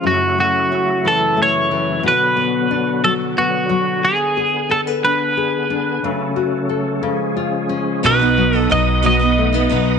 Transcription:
Already playing: C#3 F3 G#3 C#4
0.04 F#2 F#3 A3 E4 F#4
0.38 A3 F#4
0.72 C#4
1.05 E3 A4
1.37 A3
1.43 C#5
1.71 E3
2.03 B2 D3 B3 F#4
2.08 B4
2.37 B3
2.71 D4
3.04 F#3 A4
3.37 B3 F#4
3.69 F#3
4.03 G#4 G#5
4.37 G#4
4.70 A4
4.87 B4
5.04 D4 B4
5.37 G#4
5.70 D4
6.02 C#3 F#3 A3 C#4 A4
6.36 F#4
6.69 A4
7.03 C#3 F3 G#3 G#4
7.37 F4
7.69 C#4
8.03 B1 B2 F#3 B3 D#4 B4 D#5 F#5 D#6
8.19 B3 D#4 B4
8.37 F#3
8.53 B3 D#4 B4
8.57 A4
8.70 B1 F#3 B3 D#4 B4 D#5
9.03 B2 F#3 B3 D#4 B4 D#5
9.19 B3 D#4 B4
9.38 A3
9.53 B3 D#4 B4
9.69 B1 F#3 B3 D#4 B4

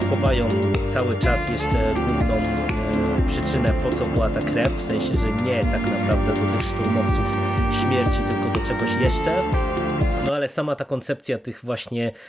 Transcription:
Already playing: G2 F3 A#3 D4 G4 A#4 F5
0.01 F3, closed hi-hat
0.14 closed hi-hat
0.25 D4, kick, closed hi-hat
0.38 closed hi-hat
0.50 G3, closed hi-hat
0.62 closed hi-hat
0.74 A#4, finger snap, kick, closed hi-hat
0.87 closed hi-hat
0.99 D4, closed hi-hat
1.11 closed hi-hat
1.22 D2 F3 F4 A4 C5, kick, closed hi-hat
1.35 closed hi-hat
1.47 closed hi-hat
1.59 A4, closed hi-hat
1.72 C4, kick, closed hi-hat
1.84 closed hi-hat
1.95 F3 G4, closed hi-hat
2.09 closed hi-hat
2.20 D4 F4, kick, closed hi-hat
2.33 closed hi-hat
2.45 closed hi-hat
2.57 closed hi-hat
2.69 F3 D4, finger snap, kick, closed hi-hat
2.81 closed hi-hat
2.93 C4, closed hi-hat
3.06 closed hi-hat
3.18 F3 C4, kick, closed hi-hat
3.30 closed hi-hat
3.43 closed hi-hat
3.55 closed hi-hat
3.67 C4, kick, closed hi-hat
3.80 closed hi-hat
3.92 F3, closed hi-hat
4.04 closed hi-hat
4.16 D4, kick, closed hi-hat
4.29 closed hi-hat
4.41 closed hi-hat
4.53 closed hi-hat
4.65 F3, finger snap, kick, closed hi-hat
4.77 closed hi-hat
4.90 C4, closed hi-hat
5.02 closed hi-hat
5.13 G2 F3 D4 G4 A#4 F5, kick, closed hi-hat
5.26 closed hi-hat
5.39 closed hi-hat
5.51 F4, closed hi-hat
5.62 A#3 F4, kick, closed hi-hat
5.75 closed hi-hat
5.87 F3, closed hi-hat
5.99 closed hi-hat
6.11 D4 G4, kick, closed hi-hat
6.23 closed hi-hat
6.36 closed hi-hat
6.48 closed hi-hat
6.60 F3, finger snap, kick, closed hi-hat
6.72 closed hi-hat
6.84 A#3, closed hi-hat
6.97 closed hi-hat
7.08 F3 G5, kick, closed hi-hat
7.21 closed hi-hat
7.33 closed hi-hat
7.45 closed hi-hat
7.57 A#3, kick, closed hi-hat
7.70 closed hi-hat
7.82 F3, closed hi-hat
7.94 closed hi-hat
8.06 D4, kick, closed hi-hat
8.19 closed hi-hat
8.30 closed hi-hat
8.43 closed hi-hat
8.55 F3 A#4, finger snap, kick, closed hi-hat
8.67 closed hi-hat
8.79 A#3, closed hi-hat
8.92 closed hi-hat
9.04 D2 F3 D4 A4 C5 F5, kick, closed hi-hat
9.16 closed hi-hat
9.28 closed hi-hat
9.40 closed hi-hat
9.52 G4 C5, kick, closed hi-hat
9.65 closed hi-hat
9.77 F3, closed hi-hat
9.90 closed hi-hat
10.01 D4 F4, kick, closed hi-hat
10.14 closed hi-hat
10.26 closed hi-hat

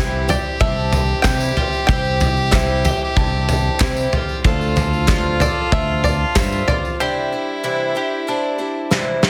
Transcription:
Already playing: C2 C3 E3 G3 C4 E4 G4 C5
0.28 G3 C4 E4 G4 C5 D5, floor tom, tambourine
0.60 C2 G3 C4 D4 E4 C5 E5, kick, floor tom
0.92 G3 C4 E4 C5, floor tom, tambourine
1.22 C3 E3 G3 C4 E4 C5 G5, kick, snare, clap, floor tom, tambourine
1.40 tambourine
1.57 G3 C4 E4 F4 C5, floor tom
1.72 tambourine
1.87 C2 C3 E3 G3 C4 E4 G4 C5 G5, kick, floor tom, tambourine
2.05 tambourine
2.20 G3 C4 E4 C5, floor tom, tambourine
2.37 tambourine
2.51 C3 E3 G3 C4 E4 C5 E5, kick, snare, clap, floor tom, tambourine
2.85 G3 C4 E4 G4 C5, floor tom, tambourine
3.17 C2 G3 C4 D4 E4 C5, kick, floor tom
3.48 G3 C4 E4 C5, floor tom, tambourine
3.80 C3 E3 G3 C4 E4 C5, kick, snare, clap, floor tom, tambourine
3.97 tambourine
4.13 G3 C4 E4 F4 C5, floor tom, tambourine
4.29 tambourine
4.44 D2 D3 A3 C4 F4 A4 C5, kick, floor tom, tambourine
4.61 tambourine
4.76 C4 F4 C5, floor tom, tambourine
4.93 tambourine
5.08 D3 A3 C4 F4 C5, kick, snare, clap, floor tom, tambourine
5.40 C4 F4 A4 C5 D5, floor tom, tambourine
5.72 D2 A3 C4 D4 F4 C5 E5, kick, floor tom
6.04 C4 F4 C5 D5, floor tom, tambourine
6.36 G2 D3 A3 C4 F4 C5 E5, kick, snare, clap, floor tom, tambourine
6.53 tambourine
6.68 C4 F4 C5 D5, floor tom, tambourine
6.85 tambourine
7.00 C3 E3 G3 D4 E4 G4 C5
7.32 G3 D4 E4 C5
7.63 C3 E3 G3 D4 E4 C5
7.95 G3 D4 E4 G4 C5
8.27 G3 D4 E4 C5
8.58 G3 D4 E4 C5
8.91 C3 E3 G3 D4 E4 C5, snare
9.23 D4 E4 F4 C5, snare

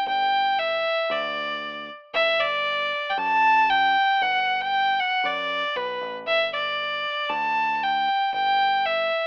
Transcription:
0.06 G1 G5
0.59 E5
1.10 D2 D5
2.14 G1 E5
2.40 D5
3.10 G5
3.18 F#2 A5
3.70 G5
4.21 G1 F#5
4.61 G5
5.00 F#5
5.24 F#2 D5
5.76 B1 B4
6.01 A1
6.27 G1 E5
6.53 D5
7.30 D2 A5
7.83 G5
8.33 G1 G5
8.86 E5

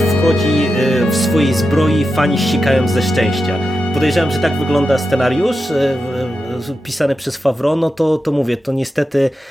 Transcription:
Already playing: F#2 C#3 G#3 A#3 F#4 G#4 A#4 D#5 F#5
0.21 G#4
0.47 F#5
0.74 G#4
1.01 G#3 A#3 F#4 C#5
1.30 G#3
1.59 C#3
1.88 G#3
2.17 F#2 A#3 G#4 F#5
2.25 F#3
2.31 G#3
2.38 A#3 F#4
2.45 F#4 A#4
2.52 A#4 F#5

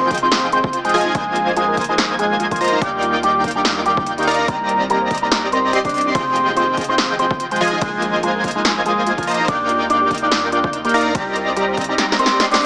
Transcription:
Already playing: F1 D#3 G#3 C4 F4 C5
0.01 C5
0.11 F3 F4 G#4 D#5 G5 G6, kick, closed hi-hat
0.15 closed hi-hat
0.18 closed hi-hat
0.22 C4 D#4 C5
0.32 D#4, snare, closed hi-hat
0.52 C4 G#4 C5, closed hi-hat
0.64 kick
0.73 F4, closed hi-hat
0.85 G#3 G#4 C5, closed hi-hat
0.89 closed hi-hat
0.94 F3 F4 G#4 D#5 G#5 G#6, closed hi-hat, open hi-hat
1.01 closed hi-hat
1.06 D#4
1.15 A#1 D#3 G#3 A#3 F4 G#4 C5 D#5 G#5 G#6, kick, closed hi-hat
1.36 G#4, closed hi-hat
1.56 G#3 F4 G#4, closed hi-hat
1.68 A#4
1.77 A#3 F4 C5 D#5 G#5 G#6, kick, closed hi-hat
1.81 closed hi-hat
1.84 closed hi-hat
1.89 G#3 D#4 G#4
1.98 D#4, snare, closed hi-hat
2.19 G#3 G#4, closed hi-hat
2.40 F4, closed hi-hat
2.51 F3 F4 A#4, kick, closed hi-hat
2.56 closed hi-hat
2.61 A#3 F4 C5 D#5 A#5 A#6, closed hi-hat, open hi-hat
2.68 closed hi-hat
2.72 D#4
2.81 D#2 G3 D#4 G4 A#4 D5 G5 G6, kick, closed hi-hat
3.02 F4, closed hi-hat
3.23 G3 D#4 G4, closed hi-hat
3.35 G4
3.44 D#4 A#4 D5 F5 G5 G6, kick, closed hi-hat
3.48 closed hi-hat
3.51 closed hi-hat
3.55 G3 D4 G4
3.65 D4, snare, closed hi-hat
3.86 G3 F4 G4, closed hi-hat
3.97 kick
4.07 D#4, closed hi-hat
4.18 D#3 D#4 G4, closed hi-hat
4.23 closed hi-hat
4.27 D#4 A#4 D5 F5 A#5 A#6, closed hi-hat, open hi-hat
4.34 closed hi-hat
4.39 D4
4.48 C2 A#3 C4 D#4 G4 A#4 A#6, kick, closed hi-hat
4.69 A#4, closed hi-hat
4.90 A#3 G4 A#4, closed hi-hat
5.01 C5
5.11 C4 G4 D5 D#5 A#5 A#6, kick, closed hi-hat
5.15 closed hi-hat
5.18 closed hi-hat
5.22 A#3 D#4 A#4
5.32 D#4, snare, closed hi-hat
5.52 C4 A#4 C5, closed hi-hat
5.73 C4 G4 D5 D#5 C6 C7, closed hi-hat
5.85 D4 C5 D5, kick, closed hi-hat
5.89 closed hi-hat
5.94 closed hi-hat, open hi-hat
6.01 closed hi-hat
6.06 D#4
6.15 F1 F3 G#3 C4 F4 G#4 C5 D#5 G5 G6, kick, closed hi-hat, ride
6.36 G#4, closed hi-hat
6.56 C4 F4 C5, closed hi-hat
6.68 C5
6.77 F3 F4 G#4 D#5 G5 G6, kick, closed hi-hat
6.81 closed hi-hat
6.84 closed hi-hat
6.89 C4 D#4 C5
6.98 D#4, snare, closed hi-hat
7.19 C4 G#4 C5, closed hi-hat
7.31 kick
7.40 F4, closed hi-hat
7.51 G#3 G#4 C5, closed hi-hat
7.56 closed hi-hat
7.61 F3 F4 G#4 D#5 G#5 G#6, closed hi-hat, open hi-hat
7.68 closed hi-hat
7.72 D#4
7.81 A#1 G#3 A#3 F4 G#4 D#5 G#5 G#6, kick, closed hi-hat, ride
8.02 G#4, closed hi-hat
8.23 G#3 F4 G#4, closed hi-hat
8.35 A#4
8.44 A#3 F4 C5 D#5 G#5 G#6, kick, closed hi-hat
8.48 closed hi-hat
8.51 closed hi-hat
8.55 G#3 D#4 G#4
8.65 D#4, snare, closed hi-hat
8.86 G#3 G#4, closed hi-hat
9.07 F4, closed hi-hat
9.18 F3 F4 A#4, kick, closed hi-hat
9.23 closed hi-hat
9.27 A#3 F4 C5 D#5 A#5 A#6, closed hi-hat, open hi-hat
9.34 closed hi-hat
9.39 D#4
9.48 D#2 G3 D4 D#4 A#4 D5 G6, kick, closed hi-hat, ride
9.69 F4, closed hi-hat
9.90 D4 D#4 D5, closed hi-hat
10.01 G4
10.11 D#4 A#4 D5 F5 G5 G6, kick, closed hi-hat
10.15 closed hi-hat
10.18 closed hi-hat
10.22 D4 D5
10.32 D4, snare, closed hi-hat
10.52 D4 F4 D5, closed hi-hat
10.64 kick
10.73 D#4, closed hi-hat
10.85 A#3 G4 A#4, closed hi-hat
10.89 closed hi-hat
10.94 D#4 A#4 D5 F5 A#5 A#6, closed hi-hat, open hi-hat
11.01 closed hi-hat
11.06 D4
11.15 C2 C3 G3 A#3 C4 D#4 G4 D5 D#5 A#5 A#6, kick, closed hi-hat, ride
11.36 A#4, closed hi-hat
11.56 G3 G4, closed hi-hat
11.68 C5
11.77 C4 G4 D5 D#5 A#5 A#6, kick, closed hi-hat
11.81 closed hi-hat
11.84 closed hi-hat
11.89 G3 D#4 G4
11.98 D#4, snare, closed hi-hat
12.12 snare
12.19 C4 A#4 C5, closed hi-hat
12.26 snare
12.40 C4 G4 D5 D#5 C6 C7, snare, closed hi-hat
12.51 D4 C5 D5, snare, closed hi-hat
12.56 closed hi-hat
12.61 open hi-hat

